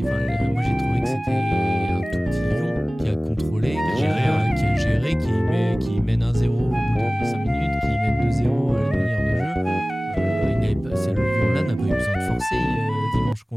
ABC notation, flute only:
X:1
M:6/8
L:1/8
Q:3/8=81
K:Bbmix
V:1 name="Flute"
d f g2 a g- | g2 e d2 z | z3 b g2 | f d c =A2 z |
z3 a g2 | f4 z _d | [K:F#mix] d2 f g f e- | e z c =c2 z |
=d f =a2 b2 |]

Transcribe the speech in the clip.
Enfin, euh, moi, j'ai trouvé que c'était un tout petit Lyon qui a contrôlé, qui, Qui a géré, ouais. qui a géré, qui, met, qui mène 1-0 au bout de 5 minutes, qui mène 2-0 à la Mm. demi-heure de jeu. Euh, il n'avait pas, c'est le Lyon-là n'a pas eu besoin de forcer euh, dimanche.